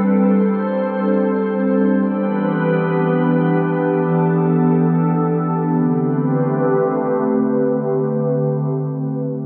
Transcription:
ambient pad
Already playing: G3 C4 D4 A4
0.06 C5
1.95 E3 B3 D4 G4 B4
3.83 A4
5.72 D3 A3 C4 G4 B4

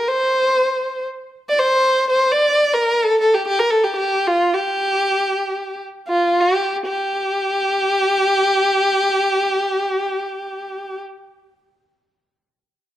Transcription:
violin
0.07 C5
1.49 D5
1.59 C5
2.10 C5
2.31 D5
2.73 A#4
3.04 A4
3.21 A4
3.34 G4
3.48 G4
3.59 A#4
3.70 A4
3.84 G4
3.96 G4
4.27 F4
4.54 G4
6.08 F4
6.40 G4
6.86 G4

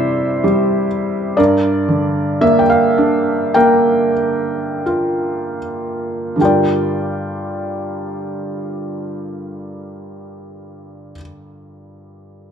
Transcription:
felt piano
Already playing: C3 G3 E4 C5 D5 E5
0.44 G3
1.37 G2 A#4 D5
1.89 D3
2.41 A#3 E5
2.59 G5
2.70 F5
2.98 D4
3.54 A#3 A#4 G5
4.86 F4
6.36 G2 D3 G3
6.41 F4 A#4 D5 G5

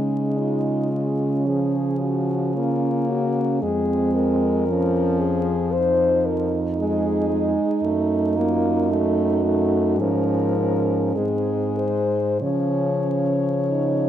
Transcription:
french horn
Already playing: C#3 G#3 C#4 D#4
0.37 D#4 F4
0.93 C#4
1.46 F3 G#4
2.00 F#4
2.55 A#3 F4
3.10 F#4
3.62 F2 G#3 C4 G#4
4.14 A#4
4.67 F3 C#4
5.19 G#4
5.71 C5
5.76 D#4
6.25 A#4
6.78 G#3 G#4
7.30 G#3
7.83 F#2 A3
8.37 A#3 F4
8.91 A3 F#4
9.45 A3
9.99 G#2 F3 C#4 A#4
10.58 C#4
11.15 G#2 G#3 C4 G#4
11.77 C5
12.41 C#3 F3 C#4 C#5
13.69 D#4

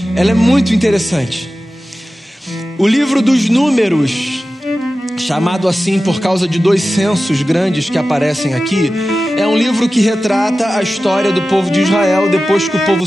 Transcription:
cello
0.03 E2 F#3
0.85 E3
2.44 E3
2.81 A3
3.18 G3
3.36 F3
3.54 G3
3.72 B3
3.89 A3
4.09 B3
4.26 C4
4.63 D4
4.79 C4
4.97 B3
5.33 A3
5.51 G3
5.70 F3
5.89 G3
6.06 A3
6.23 G3
6.41 F3
6.79 G#2 E3
7.15 C4
7.49 B3
7.68 A3
7.85 B3
8.20 C4
8.37 D4
8.54 E4
8.72 G#4
8.89 A3
9.09 E4
9.26 D4
9.62 C4
9.79 B3
9.97 A3
10.29 C4
10.47 B3
10.65 A3
10.99 C4
11.68 D4
11.86 E4
12.03 D4
12.36 D#4
12.54 E4
12.71 D#4
12.88 E4

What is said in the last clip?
Ela é muito interessante. O livro dos Números, chamado assim por causa de dois censos grandes que aparecem aqui, é um livro que retrata a história do povo de Israel depois que o povo